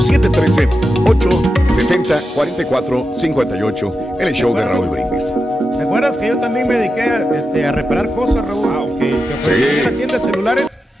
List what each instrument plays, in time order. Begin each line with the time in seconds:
Already playing: analog synth pad B3 F#4 G#5 A#5
0.09 analog synth bass G#1, synth stab G#3 B3 D#4 F#4 A#4, synth arpeggio sound D#4, kick, mid tom
0.23 closed hi-hat, high conga, low conga
0.34 synth arpeggio sound D#5, open hi-hat
0.47 analog synth bass G#1, synth stab G#3 B3 D#4 F#4 A#4, closed hi-hat, low conga
0.58 synth arpeggio sound A#4, kick, cross-stick
0.71 synth arpeggio sound F#4, open hi-hat
0.82 analog synth bass G#1, synth stab G#3 B3 D#4 F#4 A#4, mid tom, open hi-hat, low conga
0.96 synth arpeggio sound F#4, closed hi-hat
1.06 synth arpeggio sound C#4, kick, high conga
1.20 synth stab G#3 B3 D#4 F#4 A#4, closed hi-hat
1.31 analog synth bass D#1, synth arpeggio sound A#3, open hi-hat, high conga
1.44 synth stab G#3 B3 D#4 F#4 A#4, closed hi-hat, low conga
1.55 synth arpeggio sound C#4, kick, cross-stick
1.69 analog synth bass D#1, synth stab G#3 B3 D#4 F#4 A#4, synth arpeggio sound A#3, closed hi-hat, high conga
1.80 open hi-hat, high conga
1.93 synth arpeggio sound F#4, cross-stick, closed hi-hat
2.04 synth stab A#3 C#4 D#4 F#4 A#4, analog synth pad C#4 A#4 D#5 F#5, crash
2.43 synth stab A#3 C#4 D#4 F#4 A#4
2.78 synth stab A#3 C#4 D#4 F#4 A#4
3.16 synth stab A#3 C#4 D#4 F#4 A#4
3.40 synth stab A#3 C#4 D#4 F#4 A#4
3.64 synth stab A#3 C#4 D#4 F#4 A#4
4.00 synth stab A#3 C#4 D#4 F#4 A#4
4.38 synth stab A#3 C#4 D#4 F#4 A#4
4.73 synth stab A#3 C#4 D#4 F#4 A#4
5.11 synth stab A#3 C#4 D#4 F#4 A#4
5.35 synth stab A#3 C#4 D#4 F#4 A#4
5.60 synth stab A#3 C#4 D#4 F#4 A#4
5.95 synth stab A#3 C#4 D#4 F#4 A#4
6.33 synth stab A#3 C#4 D#4 F#4 A#4
6.68 synth stab A#3 C#4 D#4 F#4 A#4
7.06 synth stab A#3 C#4 D#4 F#4 A#4
7.30 synth stab A#3 C#4 D#4 F#4 A#4
7.55 synth stab A#3 C#4 D#4 F#4 A#4
7.90 synth stab A#3 C#4 D#4 F#4 A#4
8.28 synth stab A#3 C#4 D#4 F#4 A#4
8.63 synth stab A#3 C#4 D#4 F#4 A#4
8.87 reverse cymbal
9.01 synth stab A#3 C#4 D#4 F#4 A#4
9.12 synth stab A#3 C#4 D#4 F#4 A#4
9.50 synth stab A#3 C#4 D#4 F#4 A#4
9.85 analog synth bass D#1, synth stab A#3 C#4 D#4 F#4 A#4, synth arpeggio sound D#4, analog synth pad F#4 C#5 D#5 A#5, kick, riser
10.09 synth arpeggio sound D#5, open hi-hat
10.23 analog synth bass D#1, synth stab A#3 C#4 D#4 F#4 A#4
10.33 synth arpeggio sound A#4, kick, cross-stick
10.47 synth arpeggio sound F#4
10.58 analog synth bass D#1, synth stab A#3 C#4 D#4 F#4 A#4, open hi-hat